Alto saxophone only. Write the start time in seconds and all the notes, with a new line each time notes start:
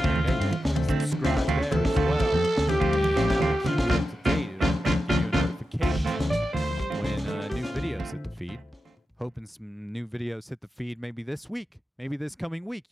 Already playing: F4
1.72 A4
2.69 G4
3.67 F4
3.90 F4
4.25 F4
4.61 F4
4.86 F4
5.09 F4
5.32 F4
6.30 D5
6.53 C5
7.04 C5
7.27 A4
7.50 G4
7.63 F4